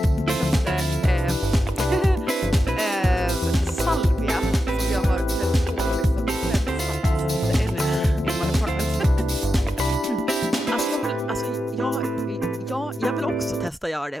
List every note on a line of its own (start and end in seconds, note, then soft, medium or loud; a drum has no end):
0.00 0.36 D2 medium
0.00 1.01 F3 medium
0.00 1.01 C4 medium
0.00 1.02 A4 medium
0.00 1.01 E5 medium
0.00 kick loud
0.00 closed hi-hat medium
0.04 tambourine soft
0.04 shaker medium
0.18 high conga medium
0.18 shaker soft
0.28 0.48 E4 loud
0.28 0.48 F4 loud
0.28 0.49 C5 loud
0.28 open hi-hat loud
0.28 tambourine medium
0.28 shaker medium
0.42 0.59 D2 medium
0.42 tambourine soft
0.42 low conga medium
0.42 shaker soft
0.53 kick loud
0.53 snare loud
0.53 closed hi-hat medium
0.53 tambourine soft
0.53 shaker medium
0.67 0.98 D2 medium
0.67 1.04 E4 medium
0.67 1.04 F4 medium
0.67 1.05 A4 medium
0.67 closed hi-hat medium
0.67 shaker soft
0.78 open hi-hat loud
0.78 tambourine medium
0.78 shaker medium
0.92 closed hi-hat medium
0.92 tambourine soft
0.92 shaker soft
1.03 1.36 C2 loud
1.03 1.76 D4 medium
1.03 1.76 E4 medium
1.03 1.76 G4 medium
1.03 1.77 B4 loud
1.03 kick loud
1.03 closed hi-hat medium
1.03 tambourine soft
1.03 shaker soft
1.17 closed hi-hat soft
1.17 shaker soft
1.28 open hi-hat loud
1.28 tambourine medium
1.28 low conga medium
1.28 shaker medium
1.42 1.73 G1 loud
1.42 tambourine soft
1.42 shaker soft
1.53 kick loud
1.53 snare loud
1.53 closed hi-hat medium
1.53 shaker medium
1.67 muted clean electric guitar stroke medium
1.67 closed hi-hat soft
1.67 shaker soft
1.78 1.97 C2 loud
1.78 3.01 D4 medium
1.78 3.01 E4 medium
1.78 3.01 G4 medium
1.78 3.02 B4 medium
1.78 muted clean electric guitar stroke loud
1.78 snare soft
1.78 open hi-hat loud
1.78 tambourine medium
1.78 shaker medium
1.92 muted clean electric guitar stroke soft
1.92 closed hi-hat medium
1.92 tambourine soft
1.92 shaker soft
2.04 2.13 G1 medium
2.04 kick loud
2.04 closed hi-hat medium
2.04 tambourine soft
2.04 shaker soft
2.17 high conga medium
2.17 shaker soft
2.28 2.48 C4 loud
2.28 2.48 E4 loud
2.28 2.49 B4 loud
2.28 open hi-hat loud
2.28 tambourine medium
2.28 shaker medium
2.42 2.69 G1 loud
2.42 closed hi-hat soft
2.42 tambourine soft
2.42 low conga medium
2.42 shaker soft
2.53 kick loud
2.53 snare loud
2.53 closed hi-hat medium
2.53 tambourine soft
2.53 shaker medium
2.67 2.75 C2 medium
2.67 3.03 C4 medium
2.67 3.04 E4 medium
2.67 3.04 B4 loud
2.67 closed hi-hat medium
2.67 shaker soft
2.79 open hi-hat loud
2.79 tambourine medium
2.79 shaker medium
2.92 closed hi-hat medium
2.92 tambourine soft
2.92 shaker soft
3.03 3.36 A1 medium
3.03 3.76 C4 medium
3.03 3.76 E4 medium
3.03 3.76 G4 medium
3.03 3.77 B4 loud
3.03 kick loud
3.03 closed hi-hat medium
3.03 tambourine soft
3.03 shaker soft
3.17 closed hi-hat medium
3.17 shaker soft
3.29 open hi-hat loud
3.29 tambourine medium
3.29 shaker medium
3.42 3.73 E2 loud
3.42 tambourine soft
3.42 shaker soft
3.53 kick loud
3.53 snare loud
3.53 closed hi-hat medium
3.53 tambourine soft
3.53 shaker soft
3.67 muted clean electric guitar stroke medium
3.67 closed hi-hat medium
3.67 shaker soft
3.78 3.97 A1 loud
3.78 5.01 C4 medium
3.78 5.01 E4 medium
3.78 5.02 G4 medium
3.78 5.02 B4 medium
3.78 muted clean electric guitar stroke loud
3.78 open hi-hat loud
3.78 tambourine medium
3.78 shaker medium
3.92 muted clean electric guitar stroke soft
3.92 closed hi-hat soft
3.92 tambourine soft
3.92 shaker soft
4.03 4.36 A1 medium
4.03 kick loud
4.03 closed hi-hat medium
4.03 shaker soft
4.18 high conga medium
4.18 shaker soft
4.28 4.48 C4 loud
4.28 4.49 G4 loud
4.28 4.49 A4 loud
4.28 open hi-hat loud
4.28 tambourine medium
4.28 shaker medium
4.43 4.59 A1 medium
4.43 tambourine soft
4.43 low conga medium
4.43 shaker soft
4.54 kick loud
4.54 snare loud
4.54 closed hi-hat medium
4.54 shaker soft
4.67 4.98 A1 medium
4.67 5.17 C4 medium
4.67 5.18 G4 medium
4.67 5.18 B4 loud
4.67 closed hi-hat medium
4.67 shaker soft
4.79 open hi-hat loud
4.79 tambourine medium
4.79 shaker medium
4.93 closed hi-hat medium
4.93 tambourine soft
4.93 shaker soft
5.03 5.36 A1 loud
5.03 5.76 C4 medium
5.03 5.76 E4 medium
5.03 5.76 G4 medium
5.03 5.77 B4 loud
5.03 kick loud
5.03 closed hi-hat medium
5.03 shaker medium
5.18 closed hi-hat medium
5.18 shaker soft
5.28 open hi-hat loud
5.28 tambourine medium
5.28 shaker medium
5.43 5.73 E2 loud
5.43 tambourine soft
5.43 shaker soft
5.54 kick loud
5.54 snare loud
5.54 closed hi-hat medium
5.54 shaker soft
5.67 muted clean electric guitar stroke medium
5.67 closed hi-hat medium
5.67 shaker soft
5.78 5.97 A1 loud
5.78 6.77 C4 medium
5.78 6.77 E4 medium
5.78 6.78 G4 medium
5.78 6.78 B4 loud
5.78 muted clean electric guitar stroke loud
5.78 open hi-hat loud
5.78 tambourine medium
5.78 shaker medium
5.92 muted clean electric guitar stroke soft
5.92 closed hi-hat soft
5.92 tambourine soft
5.92 shaker soft
6.04 6.36 A1 medium
6.04 kick loud
6.04 closed hi-hat medium
6.04 shaker medium
6.18 high conga medium
6.18 shaker soft
6.28 6.48 C4 loud
6.28 6.48 G4 loud
6.28 6.49 A4 loud
6.28 open hi-hat loud
6.28 tambourine medium
6.28 shaker medium
6.42 6.59 A1 medium
6.42 tambourine soft
6.42 low conga medium
6.42 shaker soft
6.54 kick loud
6.54 snare loud
6.54 closed hi-hat medium
6.54 shaker medium
6.67 6.98 D2 medium
6.67 6.78 C4 medium
6.67 6.79 G4 medium
6.67 6.79 C5 medium
6.67 closed hi-hat medium
6.67 shaker soft
6.78 7.49 E4 medium
6.78 7.50 F4 medium
6.78 7.50 C5 loud
6.78 open hi-hat loud
6.78 tambourine medium
6.78 shaker medium
6.93 closed hi-hat medium
6.93 tambourine soft
6.93 shaker soft
7.03 7.36 D2 medium
7.03 7.77 F3 medium
7.03 7.76 C4 medium
7.03 7.77 A4 loud
7.03 7.76 E5 medium
7.03 kick loud
7.03 closed hi-hat medium
7.03 tambourine soft
7.03 shaker medium
7.18 closed hi-hat medium
7.18 shaker soft
7.29 open hi-hat medium
7.29 tambourine medium
7.29 shaker medium
7.42 7.73 A1 loud
7.42 tambourine soft
7.42 shaker soft
7.53 kick loud
7.53 snare loud
7.53 closed hi-hat loud
7.53 shaker soft
7.67 muted clean electric guitar stroke medium
7.67 closed hi-hat medium
7.67 shaker soft
7.78 7.97 D2 loud
7.78 9.02 F3 medium
7.78 9.01 C4 medium
7.78 9.02 A4 loud
7.78 9.01 E5 medium
7.78 muted clean electric guitar stroke loud
7.78 open hi-hat loud
7.78 tambourine medium
7.78 shaker medium
7.92 muted clean electric guitar stroke soft
7.92 closed hi-hat soft
7.92 tambourine soft
7.92 shaker soft
8.03 8.36 D2 medium
8.03 kick loud
8.03 closed hi-hat medium
8.03 tambourine soft
8.03 shaker medium
8.17 high conga medium
8.17 shaker soft
8.28 8.48 E4 loud
8.28 8.48 F4 loud
8.28 8.49 C5 loud
8.28 open hi-hat loud
8.28 tambourine medium
8.28 shaker medium
8.43 8.59 D2 medium
8.43 tambourine soft
8.43 low conga medium
8.43 shaker soft
8.54 kick loud
8.54 snare loud
8.54 closed hi-hat medium
8.54 tambourine soft
8.54 shaker medium
8.67 8.98 D2 medium
8.67 9.03 E4 medium
8.67 9.04 F4 medium
8.67 9.04 C5 medium
8.67 closed hi-hat medium
8.67 shaker soft
8.79 open hi-hat loud
8.79 tambourine medium
8.79 shaker medium
8.93 closed hi-hat medium
8.93 tambourine soft
8.93 shaker soft
9.03 9.36 C2 loud
9.03 9.76 D4 medium
9.03 9.76 E4 medium
9.03 9.76 G4 medium
9.03 9.77 B4 loud
9.03 kick loud
9.03 closed hi-hat medium
9.03 tambourine soft
9.03 shaker medium
9.18 closed hi-hat medium
9.18 high conga medium
9.18 shaker soft
9.28 open hi-hat loud
9.28 tambourine medium
9.28 shaker medium
9.42 9.73 G1 loud
9.42 closed hi-hat medium
9.42 tambourine soft
9.42 shaker soft
9.53 kick loud
9.53 snare loud
9.53 closed hi-hat loud
9.53 tambourine soft
9.53 shaker medium
9.67 muted clean electric guitar stroke medium
9.67 closed hi-hat soft
9.67 shaker soft
9.78 9.97 C2 loud
9.78 10.76 D4 medium
9.78 10.77 E4 medium
9.78 10.77 G4 medium
9.78 10.77 B5 medium
9.78 muted clean electric guitar stroke loud
9.78 open hi-hat loud
9.78 tambourine medium
9.78 shaker medium
9.92 muted clean electric guitar stroke soft
9.92 closed hi-hat medium
9.92 tambourine soft
9.92 shaker soft
10.04 closed hi-hat medium
10.04 tambourine soft
10.04 shaker medium
10.18 high conga medium
10.18 shaker soft
10.28 10.48 C4 loud
10.28 10.48 E4 loud
10.28 10.49 G4 loud
10.28 open hi-hat loud
10.28 tambourine medium
10.28 shaker medium
10.42 closed hi-hat medium
10.42 tambourine soft
10.42 high conga medium
10.42 low conga medium
10.42 shaker soft
10.53 snare loud
10.53 closed hi-hat medium
10.53 tambourine soft
10.53 shaker medium
10.67 11.02 C4 medium
10.67 11.04 E4 medium
10.67 11.04 B4 loud
10.67 closed hi-hat medium
10.67 high conga medium
10.67 shaker soft
10.78 11.01 D4 medium
10.78 11.01 E4 medium
10.78 11.01 G4 medium
10.78 11.01 C5 medium
10.78 open hi-hat loud
10.78 tambourine medium
10.78 shaker loud
10.92 closed hi-hat medium
10.92 tambourine soft
10.92 shaker soft
11.03 11.76 A2 medium
11.03 11.17 C4 loud
11.03 11.76 C4 medium
11.03 11.76 E4 medium
11.03 11.18 G4 medium
11.03 11.76 G4 medium
11.03 11.18 A4 medium
11.03 11.77 B4 medium
11.03 11.18 B4 loud
11.03 shaker medium
11.19 shaker soft
11.28 11.67 C4 medium
11.28 11.68 G4 medium
11.28 11.68 A4 medium
11.28 11.68 B4 medium
11.43 shaker medium
11.54 shaker medium
11.67 shaker soft
11.78 13.01 A2 medium
11.78 13.01 C4 medium
11.78 13.01 E4 medium
11.78 13.01 G4 medium
11.78 13.02 B4 medium
11.92 shaker medium
12.03 12.23 C4 medium
12.03 12.23 G4 medium
12.03 12.24 A4 medium
12.03 12.24 B4 medium
12.03 shaker medium
12.18 high conga medium
12.18 shaker soft
12.42 12.53 C4 medium
12.42 12.54 G4 medium
12.42 12.54 A4 medium
12.42 12.54 B4 medium
12.42 low conga medium
12.42 shaker medium
12.54 shaker medium
12.67 muted clean electric guitar stroke soft
12.67 shaker soft
12.92 shaker medium
13.03 13.68 A2 medium
13.03 13.17 C4 loud
13.03 13.68 C4 medium
13.03 13.68 E4 medium
13.03 13.17 G4 medium
13.03 13.68 G4 medium
13.03 13.18 A4 medium
13.03 13.18 B4 loud
13.03 13.68 B4 medium
13.03 shaker medium
13.18 shaker soft
13.28 13.67 C4 medium
13.28 13.68 G4 medium
13.28 13.68 A4 medium
13.28 13.68 D5 medium
13.42 shaker medium
13.54 shaker medium